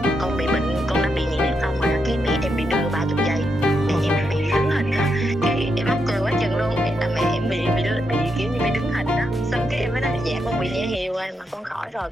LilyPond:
<<
  \new Staff \with { instrumentName = "Viola" } { \time 3/4 \key g \minor \tempo 4 = 66 ees''4 c''4 c''8 a'8 | bes'8 c''8 d''8 bes'8 g'4 | f'4 a'4 c''4 | d''4 bes'8 c''8 d''8 f''8 | }
  \new Staff \with { instrumentName = "Violin" } { \time 3/4 \key g \minor g'8 g'8 g'8 g'8 g'8 g'8 | g'8 g'8 g'8 g'8 g'8 g'8 | f'8 f'8 f'8 f'8 f'8 f'8 | f'8 f'8 f'8 f'8 f'8 f'8 | }
  \new Staff \with { instrumentName = "Grand piano" } { \time 3/4 \key g \minor << { g''4. f''8 ees''8 r8 | bes''2 c'''4 | d'''2 c'''8 ees''8 | f''4 bes''4 a''4 | } \\ { c,16 g,16 bes16 ees'16 g'16 bes'16 ees''16 bes'16 g'16 bes16 g,16 bes16 | g,16 d16 bes16 d'16 g'16 bes'16 d''16 bes'16 g'16 bes16 d16 bes16 | a,,16 a,16 c'16 ees'16 f'16 c''16 ees''16 c''16 f'16 c'16 a,16 c'16 | bes,,16 f,16 a16 d'16 f'16 a16 d''16 a'16 f'16 a16 f,16 a16 | } >> }
  \new Staff \with { instrumentName = "Cello" } { \clef bass \time 3/4 \key g \minor ees8 ees8 ees8 ees8 ees8 ees8 | d8 d8 d8 d8 d8 d8 | ees8 ees8 ees8 ees8 ees8 ees8 | d8 d8 d8 d8 d8 d8 | }
  \new Staff \with { instrumentName = "Double bass" } { \clef bass \time 3/4 \key g \minor c,2. | g,,2. | a,,2. | bes,,2. | }
>>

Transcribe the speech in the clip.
con bị bệnh con đã bị nhiễm f không rồi cái mẹ em bị đơ ba chục giây. Em bị đứng hình đó. Cái em mắc cười quá chừng luôn. Ý là mẹ em bị bị bị kiểu như bị đứng hình đó. Xong cái em mới nói dạ con bị nhẹ hiều rồi mà con khỏi rồi